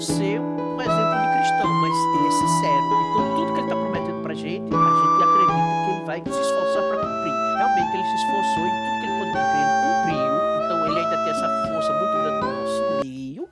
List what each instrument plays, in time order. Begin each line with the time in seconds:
0.08 steel-string acoustic guitar E3 D4 G#4 B4, kick
0.58 steel-string acoustic guitar B4
0.85 steel-string acoustic guitar E3 G#4, harmonica E5, kick
1.14 harmonica G5
1.64 steel-string acoustic guitar E3, harmonica C6, kick
1.91 harmonica B5
2.14 steel-string acoustic guitar D4
2.41 steel-string acoustic guitar E3, kick
2.91 steel-string acoustic guitar G#4
3.18 steel-string acoustic guitar A2 C#4 G4 C#5, kick
3.68 steel-string acoustic guitar C#5
3.94 steel-string acoustic guitar A2 G4, kick
4.71 steel-string acoustic guitar E3 D4 G#4 B4, harmonica D6, kick
5.20 steel-string acoustic guitar B4
5.47 steel-string acoustic guitar E3 G#4, harmonica G#5, kick
6.25 steel-string acoustic guitar A2 C#4 G4, harmonica C#5, kick
6.75 steel-string acoustic guitar G4
6.98 harmonica D#5
7.02 steel-string acoustic guitar A2 G4, harmonica E5, kick
7.56 harmonica G5
7.79 steel-string acoustic guitar A2, harmonica A5, kick
8.28 steel-string acoustic guitar C#4
8.56 steel-string acoustic guitar A2, kick
9.07 steel-string acoustic guitar G4
9.33 steel-string acoustic guitar A2 C#4 G4 C#5, harmonica G5, kick
9.83 steel-string acoustic guitar C#5
10.10 steel-string acoustic guitar A2 G4, harmonica D#5, kick
10.60 harmonica E5
10.86 steel-string acoustic guitar A2, harmonica E5, kick
11.37 steel-string acoustic guitar C#4
11.64 steel-string acoustic guitar A2, harmonica D#5, kick
12.15 steel-string acoustic guitar G4
12.42 steel-string acoustic guitar A2 C#4 G4, harmonica C#5, kick
12.91 steel-string acoustic guitar G4